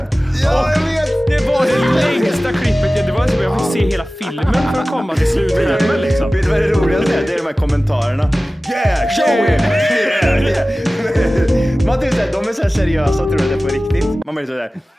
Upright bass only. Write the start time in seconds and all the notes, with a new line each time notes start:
0.12 F1
0.65 G1
1.28 G1
1.70 C2
2.34 G1
2.65 F1
3.18 G#1
3.28 C2
4.43 F1
5.17 A#1
5.70 C#2
5.81 F2
6.43 D#2
6.96 C#2
7.70 G#1
8.23 C2
8.33 D#2
9.48 G#1
10.23 G1
10.75 A#1
11.16 C#2
11.49 C2
12.01 A#1
12.75 F1
13.28 G1
13.91 G1
14.01 D2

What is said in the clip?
typ. Ja, jag vet. Det var det längsta klippet, det var som jag fick se hela filmen för att komma till slutklämmen liksom. Vet du vad det roligaste är? Det är de här kommentarerna. Yeah, show him! Yeah, yeah. Man typ såhär, de är så här seriösa och tror att det är på riktigt. Man blir sådär,